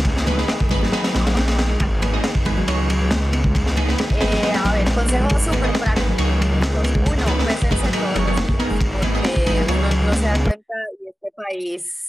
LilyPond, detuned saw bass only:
\new Staff \with { instrumentName = "Detuned saw bass" } { \clef bass \time 4/4 \key gis \minor \tempo 4 = 137 cis,4 r8 gis,,16 r8. ais,,4. | gis,,4 r8 gis,,16 r16 cis,2~ | cis,4 r8 gis,,16 r8. ais,,4. | gis,,4 r8 gis,,16 r16 cis,2~ |
cis,4 r8 gis,,16 r8. fis,,8. r8 fis,,16 | gis,,4 r8 gis,,16 r16 cis,2 | }